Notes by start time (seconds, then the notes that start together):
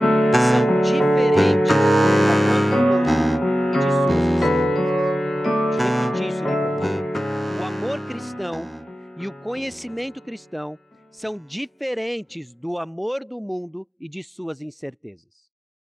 Already playing: D3 F#3
0.00 A3
0.33 B2
0.68 F#3
1.00 D3
1.36 G2 F#3
1.68 G#2 C#3 A#4 A#5
2.03 F#3 B4 B5
2.71 B3 C#5 C#6
3.06 D#2
3.42 F#3
3.73 C#3 C#5 C#6
4.08 E2 F#3
4.42 D3 B4 B5
4.76 F#3 C#5 C#6
5.45 A3 D5 D6
5.79 B2
6.13 F#3
6.45 D3 E5 E6
6.81 G2 F#3
7.15 G#2 C#3
7.48 F#3
8.18 B3
8.52 D#2
8.87 F#3
9.20 C#3
9.54 E2 F#3
9.87 D3
10.23 F#3
10.91 A3
11.24 B2
11.59 F#3
11.91 D3
12.27 G2 F#3